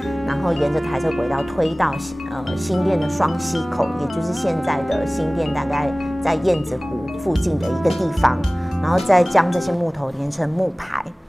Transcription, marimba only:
0.02 0.20 G#4 medium
0.30 0.47 F4 medium
0.56 0.74 D#4 medium
0.84 1.02 C#4 medium
1.11 1.29 C#4 medium
1.38 1.56 D#4 medium
1.65 1.83 D#4 medium
1.93 2.10 C#4 medium
2.20 2.37 C#4 medium
2.47 2.65 F4 medium
2.74 2.92 E4 medium
3.02 3.19 F4 medium
3.28 3.46 E4 medium
3.55 3.73 F4 medium
3.83 4.00 D4 medium
4.10 4.27 E4 medium
4.37 4.54 F4 medium
4.64 4.82 G4 medium
4.92 5.09 G#4 medium
5.19 5.36 F4 medium
5.46 5.63 D#4 medium
5.73 5.91 C#4 medium
6.00 6.18 C#4 medium
6.27 6.45 D#4 medium
6.54 6.72 D#4 medium
6.82 6.99 C#4 medium
7.08 7.26 C#4 medium
7.36 7.53 F4 medium
7.63 7.80 E4 medium
7.91 8.08 F4 medium
8.17 8.35 E4 medium
8.44 8.61 F4 medium
8.71 8.89 D4 medium
8.99 9.16 E4 medium
9.26 9.43 F4 medium
9.52 9.70 G4 medium

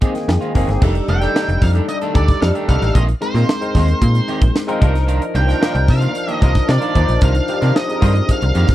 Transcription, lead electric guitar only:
1.10 1.64 G5 loud
1.62 1.69 F5 medium
1.89 1.96 D#5 loud
2.16 2.41 D5 medium
2.42 2.49 F5 loud
2.69 2.94 F5 loud
2.95 3.02 D#5 loud
3.22 4.78 C5 medium
5.36 5.91 G5 loud
5.89 6.32 F5 loud
6.32 6.43 D#5 loud
6.43 6.69 D#5 medium
6.69 7.19 D5 loud
7.23 7.76 F5 loud
7.76 8.31 D#5 medium
8.31 8.74 F5 loud

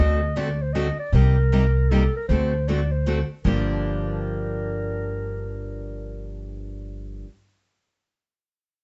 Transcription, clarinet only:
0.00 0.38 D#5 loud
0.37 0.64 D5 medium
0.62 0.75 C5 medium
0.73 0.98 D#5 medium
0.99 1.16 D5 medium
1.15 1.91 A#4 loud
1.90 2.14 A4 medium
2.16 2.28 A#4 medium
2.28 2.69 C5 medium
2.68 2.93 D5 medium
2.91 3.30 C5 medium
3.45 6.52 A#4 medium

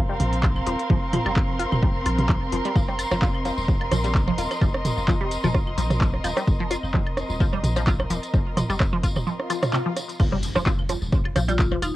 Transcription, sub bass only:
0.00 0.11 D#1 medium
0.09 0.16 F1 loud
0.20 0.61 A#1 medium
0.66 0.75 D#1 medium
0.89 1.19 F1 loud
1.25 1.65 F1 medium
1.72 1.97 D#1 medium
1.95 2.02 F1 loud
2.06 2.28 A#1 medium
2.29 2.37 A#1 loud
2.52 2.61 F1 medium
2.75 3.05 F1 loud
3.11 3.51 F1 medium
3.58 3.83 D#1 medium
3.81 3.88 F1 loud
3.92 4.33 A#1 medium
4.38 4.47 D#1 medium
4.61 4.91 F1 loud
4.97 5.37 F1 medium
5.44 5.69 D#1 medium
5.67 5.74 F1 loud
5.78 6.19 A#1 medium
6.24 6.33 D#1 medium
6.48 6.77 F1 loud
6.84 7.23 F1 medium
7.30 7.55 D#1 medium
7.53 7.60 F1 loud
7.64 8.05 A#1 medium
8.10 8.19 D#1 medium
8.34 8.63 F1 loud
8.69 9.09 F1 medium
9.16 9.27 D#1 medium
10.20 10.49 F1 loud
10.56 10.95 F1 medium
11.02 11.27 D#1 medium
11.25 11.32 F1 loud
11.36 11.77 A#1 medium
11.82 11.91 D#1 medium

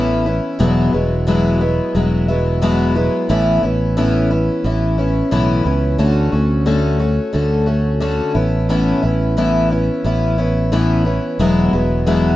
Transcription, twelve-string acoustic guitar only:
0.00 0.26 A2 medium
0.00 0.26 E3 loud
0.00 0.27 B3 loud
0.00 0.26 C#4 medium
0.00 0.25 E4 loud
0.26 0.59 B3 soft
0.26 0.60 C#4 medium
0.26 0.59 E4 medium
0.59 0.93 E2 medium
0.59 0.94 B2 medium
0.59 0.94 F#3 medium
0.59 0.93 G#3 medium
0.59 0.92 B3 medium
0.59 0.91 E4 medium
0.93 1.26 F#3 soft
0.93 1.27 G#3 medium
0.93 1.27 B3 soft
0.93 1.27 E4 medium
1.27 1.61 E2 medium
1.27 1.61 B2 medium
1.27 1.61 F#3 medium
1.27 1.61 G#3 medium
1.27 1.60 B3 medium
1.27 1.59 E4 medium
1.61 1.94 F#3 soft
1.61 1.94 G#3 soft
1.61 1.95 B3 medium
1.61 1.95 E4 medium
1.95 2.29 F#3 medium
1.95 2.28 G#3 medium
1.95 2.28 B3 medium
1.95 2.27 E4 medium
2.28 2.61 F#3 soft
2.28 2.61 G#3 medium
2.28 2.62 B3 medium
2.28 2.62 E4 medium
2.62 2.96 E2 medium
2.62 2.96 B2 medium
2.62 2.96 F#3 loud
2.62 2.95 G#3 loud
2.62 2.95 B3 loud
2.62 2.94 E4 loud
2.95 3.29 F#3 soft
2.95 3.29 G#3 medium
2.95 3.29 B3 medium
2.95 3.29 E4 medium
3.29 3.63 A2 medium
3.29 3.63 E3 medium
3.29 3.64 B3 medium
3.29 3.63 C#4 medium
3.29 3.62 E4 medium
3.63 3.96 B3 soft
3.63 3.97 C#4 soft
3.63 3.97 E4 medium
3.97 4.31 A2 medium
3.97 4.31 E3 medium
3.97 4.31 B3 medium
3.97 4.30 C#4 medium
3.97 4.30 E4 medium
4.31 4.64 B3 soft
4.31 4.65 C#4 medium
4.31 4.65 E4 medium
4.64 4.98 E3 medium
4.64 4.99 B3 medium
4.64 4.98 C#4 medium
4.64 4.97 E4 medium
4.98 5.31 B3 soft
4.98 5.31 C#4 medium
4.98 5.31 E4 medium
5.31 5.65 A2 medium
5.31 5.66 E3 medium
5.31 5.65 B3 medium
5.31 5.65 C#4 loud
5.31 5.63 E4 loud
5.65 5.99 B3 soft
5.65 5.98 C#4 medium
5.65 5.99 E4 medium
5.98 6.33 D3 medium
5.98 6.33 A3 medium
5.98 6.32 C#4 medium
5.98 6.31 F#4 medium
6.32 6.65 A3 soft
6.32 6.66 C#4 soft
6.32 6.66 F#4 medium
6.66 7.00 D3 medium
6.66 7.00 A3 medium
6.66 6.99 C#4 medium
6.66 6.98 F#4 medium
6.99 7.32 A3 soft
6.99 7.33 C#4 medium
6.99 7.33 F#4 medium
7.33 7.67 D3 medium
7.33 7.67 A3 medium
7.33 7.66 C#4 medium
7.33 7.65 F#4 medium
7.66 8.00 A3 soft
7.66 8.00 C#4 medium
7.66 8.01 F#4 medium
8.00 8.35 D3 medium
8.00 8.35 A3 medium
8.00 8.34 C#4 medium
8.00 8.34 F#4 medium
8.34 8.69 B3 soft
8.34 8.69 C#4 soft
8.34 8.69 E4 medium
8.69 9.03 A2 medium
8.69 9.03 E3 medium
8.69 9.04 B3 medium
8.69 9.03 C#4 medium
8.69 9.01 E4 loud
9.03 9.37 B3 soft
9.03 9.37 C#4 soft
9.03 9.37 E4 medium
9.37 9.71 A2 medium
9.37 9.71 E3 medium
9.37 9.71 B3 medium
9.37 9.70 C#4 medium
9.37 9.69 E4 loud
9.70 10.04 B3 medium
9.70 10.04 C#4 medium
9.70 10.04 E4 medium
10.04 10.38 E3 medium
10.04 10.39 B3 medium
10.04 10.38 C#4 medium
10.04 10.37 E4 medium
10.38 10.72 B3 soft
10.38 10.72 C#4 medium
10.38 10.72 E4 medium
10.72 11.06 A2 medium
10.72 11.06 E3 medium
10.72 11.06 B3 loud
10.72 11.05 C#4 loud
10.72 11.04 E4 loud
11.05 11.39 B3 medium
11.05 11.40 C#4 medium
11.05 11.39 E4 medium
11.39 11.73 E2 medium
11.39 11.73 B2 medium
11.39 11.74 F#3 medium
11.39 11.73 G#3 medium
11.39 11.72 B3 loud
11.39 11.72 E4 loud
11.73 12.06 F#3 soft
11.73 12.06 G#3 soft
11.73 12.06 B3 medium
11.73 12.07 E4 medium
12.06 12.36 E2 medium
12.06 12.36 B2 medium
12.06 12.36 F#3 medium
12.06 12.36 G#3 loud
12.06 12.36 B3 loud
12.06 12.36 E4 medium

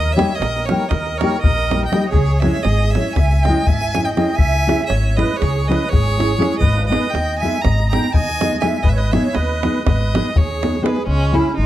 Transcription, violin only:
0.00 0.14 D#5 loud
0.12 0.37 E5 loud
0.35 0.67 D#5 medium
0.65 0.90 C#5 medium
0.89 1.19 D#5 medium
1.17 1.41 C#5 medium
1.41 1.85 D#5 loud
1.86 2.08 G5 medium
2.09 2.41 C#5 medium
2.40 2.65 E5 medium
2.63 2.92 D#5 medium
2.91 3.14 E5 medium
3.13 3.45 G#5 medium
3.43 3.68 G5 medium
3.66 4.06 G#5 loud
4.05 4.13 G5 medium
4.13 4.37 G5 medium
4.35 4.86 G#5 loud
4.86 5.18 E5 medium
5.16 5.38 D#5 medium
5.37 5.69 C#5 medium
5.68 5.91 D#5 medium
5.89 6.58 C#5 loud
6.58 6.86 D#5 loud
6.87 7.12 D#5 medium
7.10 7.38 G5 medium
7.39 7.63 G#5 medium
7.62 7.89 A#5 medium
7.89 8.09 A#5 medium
8.09 8.14 A#5 medium
8.13 8.60 G#5 loud
8.60 8.84 G#5 medium
8.83 8.91 D#5 medium
8.89 8.99 E5 medium
8.98 9.13 D#5 medium
9.12 9.36 E5 medium
9.34 9.86 D#5 medium
9.87 10.39 D#5 medium
10.38 10.86 C#5 medium
10.84 11.06 B4 medium
11.06 11.35 C#4 loud
11.34 11.56 E4 medium
11.57 11.65 D#4 medium

